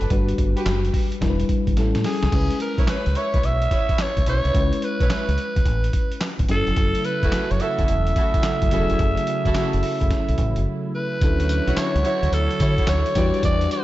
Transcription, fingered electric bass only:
0.01 F#1
0.11 G1
0.38 G1
0.66 F#1
1.21 E1
1.49 muted fingered electric bass stroke
1.67 G1
1.77 A1
1.95 A2
2.23 C2
2.32 C#2
2.78 B1
3.06 C#2
3.34 B1
3.43 B1
4.17 C#2
4.27 B1
4.45 C2
4.55 C#2
5.01 B1
5.28 C#2
5.57 C#2
5.66 A1
6.40 G#1
6.49 F#1
6.67 F1
6.77 F#1
7.23 E1
7.51 F#1
7.79 E1
7.89 E1
8.62 F#1
8.72 E1
8.90 F1
9.00 F#1
9.45 E1
9.74 F#1
10.01 F#1
10.29 B1
10.38 A1
10.57 F#1
11.22 D2
11.67 B1
11.95 C#2
12.23 D2
12.32 D2
12.60 D3
12.88 D2
13.16 E2
13.44 E2

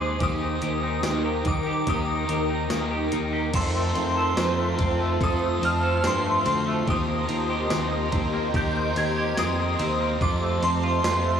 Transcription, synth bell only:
Already playing: D6
0.23 D#6
1.47 D6
1.89 D#6
3.55 C6
5.24 D#6
5.65 F6
6.07 C6
6.90 D#6
8.56 G6
8.97 G#6
9.39 D#6
10.22 D6
10.64 C6
11.05 C6

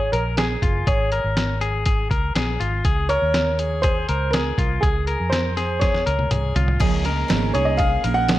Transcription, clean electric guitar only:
Already playing: G#4
0.13 A#4
0.38 G#4
0.62 F4
0.87 G#4
1.12 A#4
1.61 G#4
1.86 G#4
2.11 A#4
2.35 G#4
2.60 F4
2.85 G#4
3.10 A#4
3.59 G#4
3.84 G#4
4.09 A#4
4.34 G#4
4.58 F4
4.83 G#4
5.08 A#4
5.57 G#4
5.82 G#4
6.06 A#4
6.31 G#4
6.56 F4
6.81 G#4
7.05 A#4
7.55 G#4
7.79 G#4
8.04 A#4
8.29 G#4

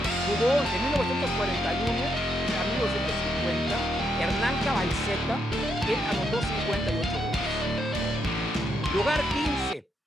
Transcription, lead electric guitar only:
0.06 F5
0.65 A5
1.23 G5
1.54 F5
2.14 D#5
2.76 D5
3.05 D#5
3.68 F5
4.00 G5
5.52 A4
5.63 D5
5.72 F5
5.82 A5
5.99 G5
6.12 F5
6.24 D#5
6.33 F5
6.44 G5
6.58 D#5
6.75 D5
6.88 D#5
7.03 F5
7.16 F#5
7.33 F5
7.47 D#5
7.63 D5
7.78 C5
7.93 D5
8.84 C6
9.00 A#5
9.14 B5
9.31 A#5
9.45 G#5
9.60 F#5

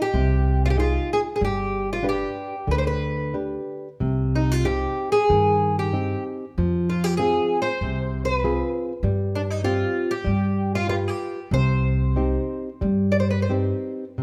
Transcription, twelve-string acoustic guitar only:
0.02 G4
0.66 F4
0.70 G4
0.80 F4
1.13 G#4
1.36 G#4
1.45 G4
1.93 F4
2.09 G4
2.71 B4
2.78 C5
2.87 B4
4.35 D#4
4.52 F4
4.65 G4
5.12 G#4
5.79 G4
6.90 F4
7.04 G4
7.17 G#4
7.62 C5
8.25 B4
9.35 D4
9.50 D#4
9.64 F4
10.11 G4
10.75 F4
10.89 F4
11.08 G4
11.54 C5
13.12 D5
13.20 C5
13.30 B4
13.42 C5

